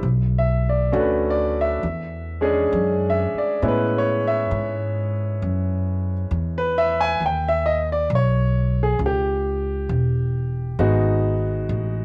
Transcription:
0.03 B1
0.39 E5
0.69 D5
0.92 D2 A3 C#4 D4 F#4
0.99 B4
1.30 D5
1.61 E5
1.83 E2
2.41 G#3 C#4 D4 G#4
2.72 F#2
3.10 E5
3.34 muted upright bass stroke
3.38 D5
3.62 A2 G#3 B3 C#4 E4
3.68 B4
3.98 C#5
4.27 E5
4.51 G#2
5.42 F#2
6.31 E2
6.58 B4
6.78 E5
7.00 G#5
7.20 D#2
7.26 G5
7.48 E5
7.66 D#5
7.92 D5
8.10 B1
8.15 C#5
8.83 G#4
8.99 C#2
9.06 G4
9.89 E1
10.79 G#1 G#3 B3 D#4 F#4
11.69 A1

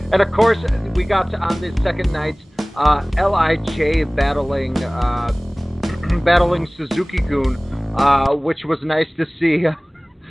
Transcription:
Already playing: E1
0.14 E1
0.41 E2, snare, open hi-hat
0.68 A1, kick
0.95 E1, kick, open hi-hat
1.23 E1
1.49 E1, snare, open hi-hat
1.77 A1, kick
2.04 D2, kick, open hi-hat
2.58 snare, open hi-hat
2.85 E1, kick
3.00 snare
3.13 E1, kick, open hi-hat
3.40 A1
3.67 E1, snare, open hi-hat
3.94 A#1, kick
4.21 E1, kick, open hi-hat
4.48 E1
4.75 E2, snare, open hi-hat
5.02 A1, kick
5.16 snare
5.28 E1, kick, open hi-hat
5.56 E1, snare
5.83 E1, snare, open hi-hat
6.10 A1, kick
6.37 D2, kick, open hi-hat
6.91 snare, open hi-hat
7.18 E1, kick
7.44 E1, kick, open hi-hat
7.72 A1
7.98 E1, snare, open hi-hat

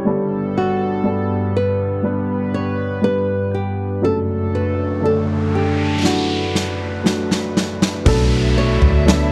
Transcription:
Already playing: G3 G4
0.05 G1 G2 G3 B3 D4 A4
0.58 F#4
1.04 G3 B3 D4 A4
1.57 B4
2.03 G3 B3 D4 B4
2.54 C#5
3.02 G3 B3 D4 G4 B4
3.54 G4
4.02 F#1 F#2 F#3 A3 D4 A4, noise sweep
4.55 B4
5.02 D3 A3 D4 A4
5.55 G4
6.02 F#3 A3 D4 E4 F#4 B4, snare
6.55 snare
7.04 F#3 A3 D4 F#4, snare
7.31 snare
7.57 snare
7.82 snare
8.05 B1 B2 F#3 A3 B3 D4 E4 A4 E5, kick, floor tom, crash, downlifter
8.58 C#5
8.82 D2, floor tom
9.06 F#3 A3 B3 D4 A4, snare

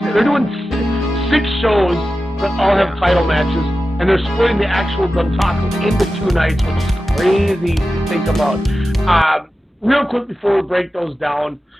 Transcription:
Already playing: F3 G#3 D#4 G#4
0.02 G#3 D#4 F4 G4
0.70 C2 E3 A#3 C#4 E4 G#4
1.01 A#3 C#4 E4 G#4
1.89 A#3 C#4 E4 G#4
2.37 A#3 C#4 E4 G#4
3.06 C2 E3 A#3 C#4 E4 G#4 A#4
3.36 A#3 C#4 E4 G#4
4.24 A#3 C#4 E4 G#4
4.73 A#3 C#4 E4 G#4
5.12 C2 E3 A#3 C#4 G#4
5.41 F1 F3 G#3 D#4 F4 F#4 G4, kick, closed hi-hat
5.50 G4
5.71 G#3 D#4 F4 G4, closed hi-hat
5.91 G#1, closed hi-hat
6.00 snare, clap, closed hi-hat
6.20 muted fingered electric bass stroke
6.30 C2, kick, closed hi-hat
6.50 closed hi-hat
6.59 F1 G#3 D#4 F4 G4, kick, closed hi-hat
6.79 snare
6.89 kick, closed hi-hat
7.08 F1 G#3 D#4 F4 G4, kick, closed hi-hat
7.18 snare, clap, closed hi-hat
7.38 F2
7.48 closed hi-hat
7.67 E1, closed hi-hat
7.76 F3 G#3 D#4 F4 G4, kick, closed hi-hat
8.07 G#3 D#4 F4 G4, closed hi-hat
8.26 G#1, closed hi-hat
8.36 snare, clap, closed hi-hat
8.55 muted fingered electric bass stroke
8.65 C2, kick, closed hi-hat
8.85 closed hi-hat
8.95 G#1 G#3 D#4 F4 G4, kick, closed hi-hat

